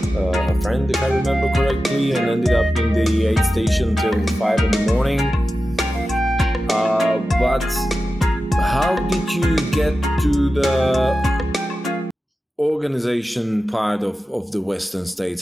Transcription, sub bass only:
\new Staff \with { instrumentName = "Sub bass" } { \clef bass \time 4/4 \key des \lydian \tempo 4 = 99 des,4. ees,8 des,8. des,16 r4 | ees,4. f,8 ees,8. ees,8 r16 ees,16 r16 | bes,,4. c,8 bes,,8. bes,,16 r4 | f,,4. g,,8 f,,8. f,,8 r16 c,16 r16 |
des,4. ees,8 des,8. des,16 r4 | }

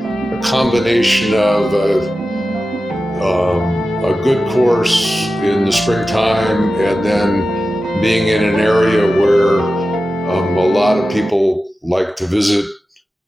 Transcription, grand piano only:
<<
  \new Staff \with { instrumentName = "Grand piano" } { \time 4/4 \key f \major \tempo 4 = 85 e''2 g''8 e''4 f''8 | g''4 f''4 e''2 | d''2~ d''8 r8 bes''4 | a''4. g''8 f''2 | }
  \new Staff \with { instrumentName = "Grand piano" } { \time 4/4 \key f \major c,16 c'16 <g' c''>16 g,16 c'16 g,16 <g' c''>16 c'16 g,16 c'16 <g' c''>16 g,16 c'16 g,16 <g' c''>16 c'16 | d,16 a16 <f' e''>16 a,16 a16 a,16 <f' e''>16 a16 a,16 a16 <f' e''>16 a,16 a16 a,16 <f' e''>16 a16 | bes,,16 bes16 <f' c''>16 f,16 bes16 f,16 <f' c''>16 bes16 f,16 bes16 <f' c''>16 f,16 bes16 f,16 <f' c''>16 bes16 | f,16 a16 <f' c''>16 c16 a16 c16 <f' c''>16 a16 c16 a16 <f' c''>16 c16 a16 c16 <f' c''>16 a16 | }
>>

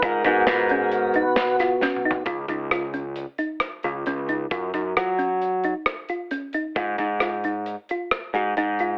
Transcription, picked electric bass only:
\new Staff \with { instrumentName = "Picked electric bass" } { \clef bass \time 5/4 \key gis \dorian \tempo 4 = 133 gis,8 gis,8 gis,2 r2 | cis,8 cis,2 r4 cis,8 cis,4 | fis,8 fis,8 fis2 r2 | gis,8 gis,2 r4 gis,8 gis,4 | }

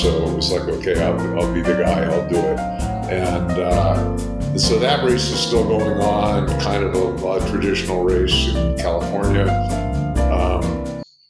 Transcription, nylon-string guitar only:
\new Staff \with { instrumentName = "Nylon-string guitar" } { \time 4/4 \key d \minor \tempo 4 = 130 << { <f c' e'>4. r8 <f c' e'>4 <f c' e'>8 <ges c'>8~ | <ges c'>4 <fis c' ees'>4 <fis c' ees'>4 <fis c' ees'>4 | <f bes c'>2 <f bes c'>4 r8 <e bes c'>8~ | <e bes c'>4 <fes bes c'>4 <fes bes c'>8 r8 <fes bes c'>4 |
<a e' g'>2 <a e' g'>4 r8 <f bes d'>8~ | <f bes d'>4 <f bes d'>4 <e bes d'>8 r8 <e bes d'>4 | } \\ { d2 a,2 | d2 a,2 | g,2 d2 | ges,2 des2 |
f2 c2 | g,2 c2 | } >> }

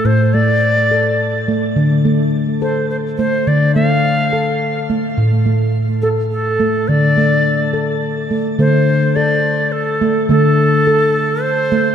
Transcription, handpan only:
\new Staff \with { instrumentName = "Handpan" } { \time 3/4 \key d \minor \tempo 4 = 106 << { r8 a4 a'4 a8 | r8 a4 a'4 a8 | r8 a4 a'4 a8 | r8 a4 a'4 a8 |
r8 a4 a'4 a8 | a4 a'4 r8 a8 | a4 a'4 r8 a8 | } \\ { a,2. | d2. | d2. | a,2. |
d2. | d2. | d2. | } >> }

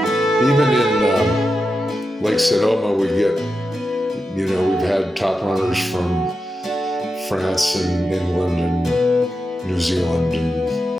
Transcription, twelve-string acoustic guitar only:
\new Staff \with { instrumentName = "Twelve-string acoustic guitar" } { \time 6/8 \key a \major \tempo 4. = 55 <a, e a cis' e'>4 <e a cis' e'>8 <a, e a cis' e'>4 <a cis' e'>8 | <a, e b cis' e'>8 <b cis' e'>8 <e b cis' e'>8 <a, e b cis' e'>8 <e b cis' e'>8 <b cis' e'>8 | <a, fis a cis' fis'>8 <a cis' fis'>8 <fis a cis' fis'>8 <a, fis a cis' fis'>8 <fis a cis' fis'>8 <a cis' fis'>8 | <d a d' fis'>8 <a d' fis'>8 <d a d' fis'>8 <d a d' fis'>8 <d a d' fis'>8 <a d' fis'>8 |
<e, b, e a b e'>8 <e a b e'>8 <e a b e'>8 <e, b, e gis b e'>8 <e gis b e'>8 <e gis b e'>8 | }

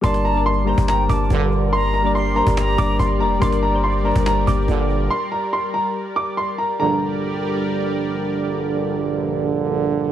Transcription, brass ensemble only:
\new Staff \with { instrumentName = "Brass ensemble" } { \clef bass \time 4/4 \key g \minor \tempo 4 = 142 r2. <g, bes, d>4 | r1 | r2. <g, bes, d>4 | r1 |
<bes,, g, d>1~ | <bes,, g, d>1 | }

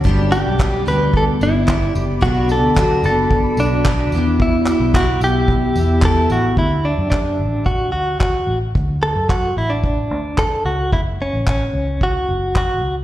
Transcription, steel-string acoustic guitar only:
\new Staff \with { instrumentName = "Steel-string acoustic guitar" } { \time 4/4 \key d \major \tempo 4 = 110 <g, d g b d' g'>8 <g b d' g'>8 <g b d' g'>8 <g b d' g'>4 <g b d' g'>8 <g b d' g'>4 | <b, fis b d' fis'>8 <b d' fis'>8 <fis b d' fis'>8 <b d' fis'>4 <b d' fis'>8 <fis b d' fis'>8 <e b e' g'>8~ | <e b e' g'>8 <b e' g'>8 <e b e' g'>8 <b e' g'>4 <b e' g'>8 <e b e' g'>4 | r1 |
r1 | r1 | }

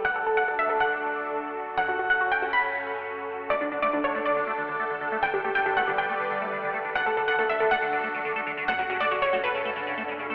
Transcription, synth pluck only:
\new Staff \with { instrumentName = "Synth pluck" } { \time 4/4 \key d \major \tempo 4 = 139 fis''16 a'16 a'16 fis''16 a'16 e''16 a'16 fis''2 r16 | fis''16 fis'16 fis'16 fis''16 fis'16 g''16 fis'16 b''2 r16 | d''16 d'16 d'16 d''16 d'16 cis''16 d'16 d''2 r16 | g''16 g'16 g'16 g''16 g'16 fis''16 g'16 g''2 r16 |
fis''16 a'16 a'16 fis''16 a'16 e''16 a'16 fis''2 r16 | fis''16 fis'16 fis'16 d''16 fis'16 cis''16 fis'16 b'2 r16 | }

